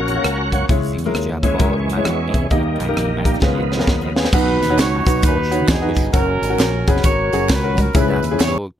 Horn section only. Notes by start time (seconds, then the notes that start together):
4.19 G#4
4.33 D#4 F#4 B4
4.79 F#4 C#5
5.23 D#4 F#4 B4
5.69 B3 D#4 G#4
6.13 C#4 F#4 A#4
6.61 A#4
6.88 B4
7.05 F#4 A#4 C#5
7.51 B4
7.81 A#4
7.97 E4 G#4 B4
8.25 B4
8.42 E4 G#4 C#5